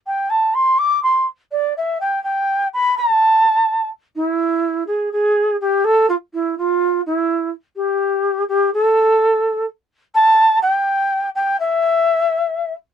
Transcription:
X:1
M:6/8
L:1/8
Q:3/8=83
K:Am
V:1 name="Quena"
g a c' d' c' z | d e g g2 b | a4 z E- | E2 ^G G2 =G |
A F E F2 E- | E z G3 G | A4 z2 | a2 g3 g |
e4- e z |]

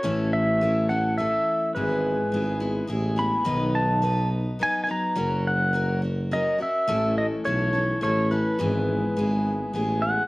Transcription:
X:1
M:3/4
L:1/16
Q:1/4=105
K:Alyd
V:1 name="Pedal steel guitar"
c2 e4 f2 e4 | B8 z2 b2- | b2 a4 z2 g3/2 g/2 ^a2- | ^a2 f4 z2 d2 e2- |
e2 d2 c4 c2 B2- | B8 z2 f2 |]
V:2 name="Steel-string acoustic guitar"
[A,,E,A,CEA]4 [A,CEA]2 [A,CEA]2 [A,CEA]4 | [G,,E,G,B,EG]4 [G,B,EG]2 [G,B,EG]2 [G,B,EG]2 [G,B,EG]2 | [B,,D,F,B,DB]4 [F,B,DB]4 [F,B,DB]2 [F,B,DB]2 | [F,CF^A]4 [F,CFA]2 [CFA]2 [F,CFA]2 [CFA]2 |
[A,,E,A,CEA]4 [A,CEA]2 [A,CEA]2 [A,CEA]2 [A,CEA]2 | [G,,E,G,B,EG]4 [G,B,EG]4 [G,B,EG]4 |]
V:3 name="Tuba" clef=bass
A,,,12 | G,,,4 G,,,4 A,,,4 | B,,,8- B,,,2 z2 | F,,,12 |
A,,,4 B,,,4 A,,,4 | G,,,4 G,,,4 A,,,4 |]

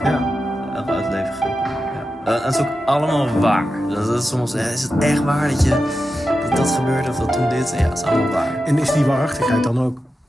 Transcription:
X:1
M:4/4
L:1/8
Q:"Swing" 1/4=75
K:C
V:1 name="Honky-tonk piano"
[Gg]2 [Ee] [Gg]2 [Ff] [Ee] [Dd]- | [Dd] z4 z [Dd] [Ee] | [Gg]2 [Ff]2 [Ee]2 [Dd] [B,B] |]
V:2 name="Honky-tonk piano" clef=bass
[C,,C,G,B,]8 | [G,,D,F,_B,]4 [C,,G,,E,A,B,D]4 | [F,,F,A,D]4 [C,A,E]4 |]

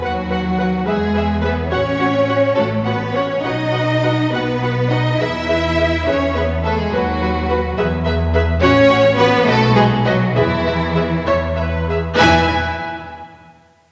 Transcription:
X:1
M:6/8
L:1/16
Q:3/8=69
K:E
V:1 name="Violin section"
f2 f2 f2 e2 e2 e2 | f2 f2 f2 f2 f2 f2 | f2 f2 f2 f2 f2 f2 | e2 e2 e2 e2 e2 e2 |
B2 B2 B2 e2 e2 e2 | f2 f2 f2 d2 d2 d2 | e2 e2 e2 e2 e2 e2 | g2 z8 z2 |]
V:2 name="Viola section"
B2 B2 B2 [GB]2 [GB]2 [GB]2 | [Fc]2 [Fc]2 [Fc]2 [Fc]2 [Fc]2 [Fc]2 | [FB]2 [FB]2 [FB]2 [FB]2 [FB]2 [FB]2 | [GB]2 [GB]2 [GB]2 [GB]2 [GB]2 [GB]2 |
[FB]2 [FB]2 [FB]2 [GB]2 [GB]2 [GB]2 | [Fc]2 [Fc]2 [Fc]2 [FB]2 [FB]2 [FB]2 | [GB]2 [GB]2 [GB]2 c2 B2 G2 | [EB]2 z8 z2 |]
V:3 name="Violin section"
F6 G4 B2 | c6 A2 B2 c2 | d6 B4 d2 | e6 c2 B2 A G |
F6 z6 | c4 B2 A2 G2 F2 | E6 z6 | e2 z8 z2 |]
V:4 name="Cello section"
F,6 G,4 B,2 | C6 A,2 B,2 C2 | D6 B,4 D2 | E6 C2 B,2 A, G, |
F,6 z6 | C4 B,2 A,2 G,2 F,2 | E,6 z6 | E,2 z8 z2 |]
V:5 name="Double bass section" clef=bass
D,,6 E,,6 | A,,,6 A,,,6 | B,,,6 B,,,6 | E,,6 E,,6 |
D,,6 E,,6 | A,,,6 B,,,6 | E,,6 E,,6 | E,,2 z8 z2 |]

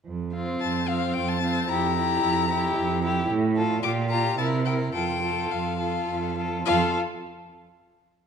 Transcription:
X:1
M:3/4
L:1/16
Q:1/4=109
K:F
V:1 name="Violin"
z4 a2 f2 g a3 | b8- b2 z2 | z4 d'2 b2 a2 g2 | g4 f6 z2 |
f2 z8 z2 |]
V:2 name="Violin"
z2 F4 F4 F2 | G2 G4 G4 G2 | z2 A2 G2 G2 B2 B2 | A2 A4 A4 A2 |
A2 z8 z2 |]
V:3 name="Viola"
z2 C4 C4 C2 | E2 E4 E4 E2 | z2 F2 F2 F2 E2 E2 | F2 F4 F4 F2 |
F2 z8 z2 |]
V:4 name="Cello" clef=bass
F,,4 F,,4 F,,4 | F,,4 F,,4 F,,4 | A,,4 B,,4 C,4 | F,,4 F,,4 F,,4 |
F,,2 z8 z2 |]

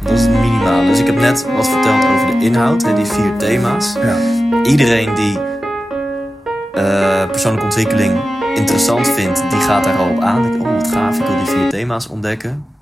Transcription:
X:1
M:7/4
L:1/8
Q:1/4=108
K:Bbdor
V:1 name="Grand piano"
D2 B B, A D A D2 B E A D A | D2 B B, A D A D2 B D A D A | D2 B B, A D A D2 B E A D A |]
V:2 name="Cello"
B, C D2 D C3 B,2 A,2 G, A, | B,4 z8 z2 | B, C D2 D C3 B,2 B,2 C D |]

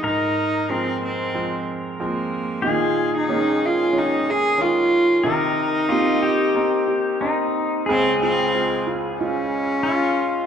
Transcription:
X:1
M:4/4
L:1/16
Q:1/4=92
K:Dblyd
V:1 name="Pedal steel guitar"
B16 | A16 | B4 F2 G6 E4 | A12 F4 |]
V:2 name="Cello"
E4 C2 C4 z2 B,4 | F3 E3 F2 E2 A2 F4 | E12 z4 | C2 C4 z2 D8 |]
V:3 name="Felt piano"
z16 | E,4 [B,DA]4 D2 A6 | E,4 [B,CG]4 C2 G6 | A,2 [A,CF]4 F2 [A,F]8 |]
V:4 name="Grand piano" clef=bass
A,,4 [F,A,C]4 [F,A,C]4 [F,A,C]4 | B,,4 [E,A,D]4 [E,A,D]4 [E,A,D]4 | C,4 [B,CE]4 [B,CE]4 [B,CE]4 | [D,,D,]4 [A,Fc]12 |]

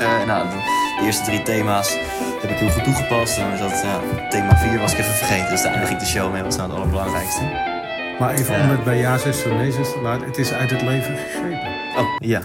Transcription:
X:1
M:4/4
L:1/16
Q:"Swing" 1/4=197
K:G
V:1 name="Violin"
b2 d2 =f2 a2 b2 a2 g2 ^f2 | e2 c2 B2 d2 e2 G2 B2 d2 | e2 d2 f2 e2 ^d2 e2 =f2 ^f2 | g2 B2 d2 f2 g6 e2 |
_e4 _a2 =f2 _g6- g z | z12 b2 _a2 | a2 g2 =f2 e2 _e2 G2 c2 e2 | d2 =F2 A2 c2 d2 c2 _B2 =B2- |
B4 z2 B2 _e4 =e4- | e2 z4 f2 a4 b4 |]
V:2 name="Steel-string acoustic guitar"
[D,=F,B,DG]2 z2 [D,F,B,DG]2 z2 [D,F,B,DG]2 z2 [D,F,B,DG]2 z2 | [C,G,B,EG]2 z2 [C,G,B,EG]2 z2 [C,G,B,EG]2 z2 [C,G,B,EG]2 z2 | [C,E,A,EF]2 z2 [C,E,A,EF]2 z2 [B,,F,A,^DF]2 z2 [B,,F,A,DF]2 z2 | [E,B,DG]2 z2 [E,B,DG]2 z2 [E,B,DG]2 z2 [E,B,DG]2 z2 |
[_E,_G,C_E_A]2 z2 [E,G,CEA]2 z2 [E,G,CEA]2 z2 [E,G,CEA]2 z2 | [D,F,B,DG]2 z2 [D,F,B,DG]2 z2 [D,F,B,DG]2 z2 [D,F,B,DG]2 z2 | [=F,C_EA]2 z2 [F,CEA]2 z2 [F,CEA]2 z2 [F,CEA]2 z2 | [D,=F,_B,DA]2 z2 [D,F,B,DA]2 z2 [D,F,B,DA]2 z2 [D,F,B,DA]2 z2 |
[^C,E,B,^CG]2 z2 [C,E,B,CG]2 z2 [C,E,^A,CF]2 z2 [C,E,A,CF]2 z2 | [B,,F,A,DF]2 z2 [B,,F,A,DF]2 z2 [B,,F,A,DF]2 z2 [B,,F,A,DF]2 z2 |]
V:3 name="Upright bass" clef=bass
G,,,4 =F,,,4 A,,,4 B,,,4 | C,,4 D,,4 E,,4 =F,,4 | F,,2 z2 E,,2 z2 B,,,4 ^D,,4 | E,,4 A,,,4 G,,,4 F,,,4 |
_A,,,2 z2 _B,,,4 C,,4 A,,,4 | G,,,4 G,,4 F,,4 D,,4 | =F,,4 _E,,4 D,,4 C,,4 | _B,,,4 A,,,4 C,,4 D,,4 |
^C,,4 E,,4 F,,4 _E,,4 | D,,4 E,,4 F,,4 A,,4 |]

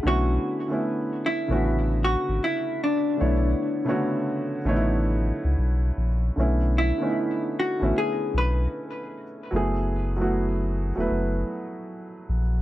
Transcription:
X:1
M:4/4
L:1/16
Q:"Swing 16ths" 1/4=76
K:Bdor
V:1 name="Hollow-body jazz guitar"
F4 z2 E4 F2 E2 D2- | D12 z4 | z2 E4 F2 G2 B4 z2 | z16 |]
V:2 name="Upright piano"
[D,A,B,CE]3 [D,A,B,CE]4 [C,D,A,B,CF]6- [C,D,A,B,CF] z2 | [D,A,B,Ec]3 [C,D,A,B,Fc]4 [D,A,B,^DEc]6- [=D,A,B,^DEc] z2 | [D,A,B,CE]3 [D,A,B,C^DE]4 [=D,A,B,CE]6- [D,A,B,CE] z2 | [F,A,B,EG]3 [F,A,B,EF]4 [F,A,B,EB]6- [F,A,B,EB] z2 |]
V:3 name="Sub bass" clef=bass
B,,,2 z4 z A,,,4 G,,, z4 | B,,,2 z4 z A,,,4 C,, B,,,2 ^A,,,2 | B,,,3 z4 A,,, z2 B,,,2 z4 | F,,,6- F,,, E,,, F,,,2 z4 ^A,,,2 |]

